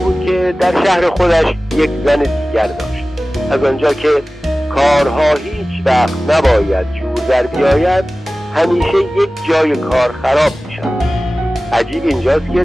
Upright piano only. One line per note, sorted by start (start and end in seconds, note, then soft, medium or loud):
0.00 0.58 F#3 medium
0.00 0.59 A#3 medium
0.00 0.59 C#4 medium
0.00 0.59 F#4 medium
0.00 2.06 F#5 medium
0.62 0.95 F#3 medium
0.62 0.96 A#3 medium
0.62 0.96 C#4 medium
0.62 0.96 F4 medium
1.71 2.05 F#3 medium
1.71 2.05 A#3 medium
1.71 2.05 C4 medium
1.71 2.05 D#4 medium
2.10 2.26 F4 medium
2.10 2.25 F5 medium
2.25 2.61 D#4 medium
2.25 2.60 D#5 medium
2.62 2.80 F4 medium
2.62 2.80 F5 medium
2.80 3.16 D#4 medium
2.80 3.18 D#5 medium
3.17 3.34 B3 medium
3.17 3.34 B4 medium
3.35 4.20 F3 medium
3.35 4.20 G#3 medium
3.35 4.20 B3 medium
3.35 4.20 D#4 medium
3.35 4.23 D#5 medium
4.44 4.80 D#4 medium
4.44 4.82 D#5 medium
4.80 5.50 F3 medium
4.80 5.50 G#3 medium
4.80 5.50 B3 medium
4.80 5.50 D#4 medium
4.80 5.51 F4 medium
4.80 5.49 F5 medium
5.90 6.59 F3 medium
5.90 6.59 G#3 medium
5.90 6.60 B3 medium
5.90 6.60 D#4 medium
6.45 6.97 E4 medium
6.45 7.02 E5 medium
7.00 7.17 D#4 medium
7.00 7.17 D#5 medium
7.19 7.54 E4 medium
7.19 7.57 E5 medium
7.53 7.70 E3 medium
7.53 7.71 G#3 medium
7.53 7.70 B3 medium
7.53 7.71 D#4 medium
7.53 8.07 F#5 loud
7.57 8.07 F#4 medium
8.27 8.79 G#4 medium
8.27 8.78 G#5 medium
8.64 8.80 F#3 medium
8.64 8.80 A#3 medium
8.64 8.80 C4 medium
8.64 8.81 F4 medium
8.80 10.43 A#4 medium
8.80 10.41 A#5 loud
9.73 9.89 F#3 medium
9.73 9.90 A#3 medium
9.73 9.90 C4 medium
9.73 9.90 D#4 medium
10.83 10.99 G#3 medium
10.83 10.99 C4 medium
10.83 11.00 C#4 medium
10.83 11.01 F#4 medium
10.83 11.00 G#4 medium
10.83 11.01 F#5 medium
11.00 11.36 F4 medium
11.00 11.35 F5 loud
11.38 11.55 F#4 medium
11.38 11.56 F#5 medium
11.55 11.91 F4 medium
11.55 11.94 F5 medium
11.92 12.10 C#4 medium
11.92 12.09 C#5 medium
12.48 12.63 G#3 medium
12.48 12.63 C4 medium
12.48 12.63 C#4 medium
12.48 12.63 F4 medium